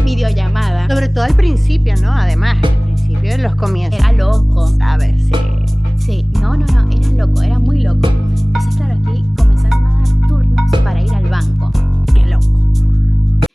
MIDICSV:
0, 0, Header, 1, 3, 480
1, 0, Start_track
1, 0, Tempo, 674157
1, 922, Time_signature, 4, 2, 24, 8
1, 9585, End_track
2, 0, Start_track
2, 0, Title_t, "Fingered electric bass"
2, 0, Program_c, 0, 33
2, 0, Note_on_c, 0, 32, 92
2, 901, Note_off_c, 0, 32, 0
2, 921, Note_on_c, 0, 32, 91
2, 2821, Note_off_c, 0, 32, 0
2, 2842, Note_on_c, 0, 32, 93
2, 4516, Note_off_c, 0, 32, 0
2, 4520, Note_on_c, 0, 30, 95
2, 4735, Note_off_c, 0, 30, 0
2, 4761, Note_on_c, 0, 32, 97
2, 6660, Note_off_c, 0, 32, 0
2, 6681, Note_on_c, 0, 32, 96
2, 8357, Note_off_c, 0, 32, 0
2, 8362, Note_on_c, 0, 30, 97
2, 8576, Note_off_c, 0, 30, 0
2, 8602, Note_on_c, 0, 32, 95
2, 9585, Note_off_c, 0, 32, 0
2, 9585, End_track
3, 0, Start_track
3, 0, Title_t, "Drums"
3, 200, Note_on_c, 9, 82, 42
3, 271, Note_off_c, 9, 82, 0
3, 441, Note_on_c, 9, 82, 63
3, 512, Note_off_c, 9, 82, 0
3, 681, Note_on_c, 9, 82, 44
3, 752, Note_off_c, 9, 82, 0
3, 915, Note_on_c, 9, 82, 59
3, 922, Note_on_c, 9, 36, 98
3, 986, Note_off_c, 9, 82, 0
3, 993, Note_off_c, 9, 36, 0
3, 1396, Note_on_c, 9, 82, 58
3, 1468, Note_off_c, 9, 82, 0
3, 1638, Note_on_c, 9, 82, 48
3, 1709, Note_off_c, 9, 82, 0
3, 1875, Note_on_c, 9, 37, 86
3, 1881, Note_on_c, 9, 82, 59
3, 1882, Note_on_c, 9, 36, 92
3, 1946, Note_off_c, 9, 37, 0
3, 1952, Note_off_c, 9, 82, 0
3, 1953, Note_off_c, 9, 36, 0
3, 2117, Note_on_c, 9, 82, 45
3, 2189, Note_off_c, 9, 82, 0
3, 2356, Note_on_c, 9, 82, 66
3, 2427, Note_off_c, 9, 82, 0
3, 2605, Note_on_c, 9, 82, 43
3, 2676, Note_off_c, 9, 82, 0
3, 2840, Note_on_c, 9, 82, 67
3, 2842, Note_on_c, 9, 36, 101
3, 2911, Note_off_c, 9, 82, 0
3, 2913, Note_off_c, 9, 36, 0
3, 3081, Note_on_c, 9, 82, 47
3, 3152, Note_off_c, 9, 82, 0
3, 3320, Note_on_c, 9, 82, 65
3, 3391, Note_off_c, 9, 82, 0
3, 3559, Note_on_c, 9, 82, 46
3, 3630, Note_off_c, 9, 82, 0
3, 3798, Note_on_c, 9, 37, 89
3, 3803, Note_on_c, 9, 82, 63
3, 3869, Note_off_c, 9, 37, 0
3, 3874, Note_off_c, 9, 82, 0
3, 4041, Note_on_c, 9, 82, 46
3, 4112, Note_off_c, 9, 82, 0
3, 4277, Note_on_c, 9, 82, 60
3, 4348, Note_off_c, 9, 82, 0
3, 4520, Note_on_c, 9, 82, 41
3, 4591, Note_off_c, 9, 82, 0
3, 4753, Note_on_c, 9, 82, 61
3, 4762, Note_on_c, 9, 36, 102
3, 4824, Note_off_c, 9, 82, 0
3, 4833, Note_off_c, 9, 36, 0
3, 5003, Note_on_c, 9, 82, 45
3, 5074, Note_off_c, 9, 82, 0
3, 5242, Note_on_c, 9, 82, 66
3, 5313, Note_off_c, 9, 82, 0
3, 5722, Note_on_c, 9, 36, 102
3, 5722, Note_on_c, 9, 37, 83
3, 5722, Note_on_c, 9, 82, 70
3, 5793, Note_off_c, 9, 36, 0
3, 5793, Note_off_c, 9, 37, 0
3, 5793, Note_off_c, 9, 82, 0
3, 5957, Note_on_c, 9, 82, 44
3, 6028, Note_off_c, 9, 82, 0
3, 6088, Note_on_c, 9, 77, 62
3, 6159, Note_off_c, 9, 77, 0
3, 6201, Note_on_c, 9, 82, 71
3, 6272, Note_off_c, 9, 82, 0
3, 6679, Note_on_c, 9, 82, 69
3, 6681, Note_on_c, 9, 36, 109
3, 6750, Note_off_c, 9, 82, 0
3, 6752, Note_off_c, 9, 36, 0
3, 6917, Note_on_c, 9, 82, 50
3, 6918, Note_on_c, 9, 77, 58
3, 6988, Note_off_c, 9, 82, 0
3, 6989, Note_off_c, 9, 77, 0
3, 7157, Note_on_c, 9, 82, 67
3, 7228, Note_off_c, 9, 82, 0
3, 7533, Note_on_c, 9, 77, 55
3, 7604, Note_off_c, 9, 77, 0
3, 7641, Note_on_c, 9, 37, 96
3, 7642, Note_on_c, 9, 36, 107
3, 7643, Note_on_c, 9, 82, 71
3, 7712, Note_off_c, 9, 37, 0
3, 7713, Note_off_c, 9, 36, 0
3, 7715, Note_off_c, 9, 82, 0
3, 7882, Note_on_c, 9, 82, 45
3, 7954, Note_off_c, 9, 82, 0
3, 8122, Note_on_c, 9, 82, 68
3, 8193, Note_off_c, 9, 82, 0
3, 8363, Note_on_c, 9, 82, 51
3, 8434, Note_off_c, 9, 82, 0
3, 8598, Note_on_c, 9, 82, 64
3, 8602, Note_on_c, 9, 36, 110
3, 8669, Note_off_c, 9, 82, 0
3, 8673, Note_off_c, 9, 36, 0
3, 8840, Note_on_c, 9, 82, 50
3, 8911, Note_off_c, 9, 82, 0
3, 9078, Note_on_c, 9, 82, 67
3, 9149, Note_off_c, 9, 82, 0
3, 9558, Note_on_c, 9, 37, 87
3, 9560, Note_on_c, 9, 82, 69
3, 9563, Note_on_c, 9, 36, 108
3, 9585, Note_off_c, 9, 36, 0
3, 9585, Note_off_c, 9, 37, 0
3, 9585, Note_off_c, 9, 82, 0
3, 9585, End_track
0, 0, End_of_file